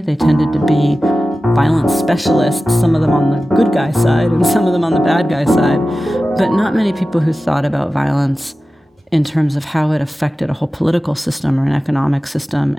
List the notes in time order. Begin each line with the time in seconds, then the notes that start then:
0.21 D#2 D#3
0.61 F#3 G#3 C#4 D#4 F4
1.02 F#3 G#3 C#4 D#4 F4
1.44 A#1
1.84 F#3 G#3 C#4 D#4 F4
2.25 F#3 G#3 C#4 D#4 F4
2.66 A#1
3.07 F#3 G#3 C#4 D#4 F4
3.51 F#3 G#3 C#4 D#4 F4
3.95 A#1 A#2
4.41 F#3 G#3 C#4 D#4 F4
4.91 F#3 G#3 C#4 D#4 F4
5.46 D#2 D#3 F3 F#3 G#3 C#4
6.06 G#4
6.14 C5
6.22 D#5
6.31 F#5
6.41 A#5
6.52 C#6
6.64 F6
6.75 G#6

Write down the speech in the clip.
They tended to be violence specialists, some of them on the good guy side and some of them on the bad guy side, but not many people who thought about violence in terms of how it affected a whole political system or an economic system.